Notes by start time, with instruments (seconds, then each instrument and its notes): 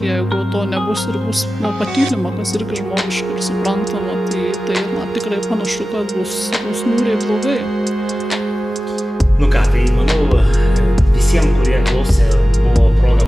Already playing: analog synth pad G#2 F#3 C4 A#4
0.31 clean electric guitar A#4, analog synth pad C5
0.77 clean electric guitar G#4
0.97 clean electric guitar A#4
1.20 reverse cymbal
1.64 clean electric guitar G#4
1.87 clean electric guitar F#4
2.09 analog synth pad F#3 F4 G#4 A#4, closed hi-hat
2.53 closed hi-hat
2.76 closed hi-hat
2.98 clap, closed hi-hat
3.43 closed hi-hat
3.65 closed hi-hat
3.87 closed hi-hat
4.31 closed hi-hat
4.54 closed hi-hat
4.76 clap, closed hi-hat
5.20 closed hi-hat
5.43 closed hi-hat
5.65 analog synth pad G#3 F#4 C5, closed hi-hat
6.09 closed hi-hat
6.31 closed hi-hat
6.54 clap, closed hi-hat
6.98 closed hi-hat
7.21 closed hi-hat
7.42 analog synth pad G#4, closed hi-hat
7.87 closed hi-hat
8.09 closed hi-hat
8.20 closed hi-hat
8.31 clap, closed hi-hat
8.76 closed hi-hat
8.98 closed hi-hat
9.20 808-style bass F#1, analog synth pad F#3 F4 A#4, kick, closed hi-hat
9.64 closed hi-hat
9.87 closed hi-hat
10.09 clap, closed hi-hat
10.31 808-style bass F#1, kick
10.54 closed hi-hat
10.76 closed hi-hat
10.98 808-style bass F#1, kick, closed hi-hat
11.42 closed hi-hat
11.65 closed hi-hat
11.87 clap, closed hi-hat
12.09 808-style bass F#1, kick
12.31 closed hi-hat
12.53 808-style bass G#1, closed hi-hat
12.76 808-style bass G#1, analog synth pad G#3 F#4 C5, kick, closed hi-hat
13.20 closed hi-hat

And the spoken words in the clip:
jeigu to nebus ir bus patylima, kas irgi žmogiška ir suprantama, tai, tai na, tikrai panašu, kad bus, bus niūriai blogai. Nu ką, tai manau, visiems, kurie klausė, buvo proga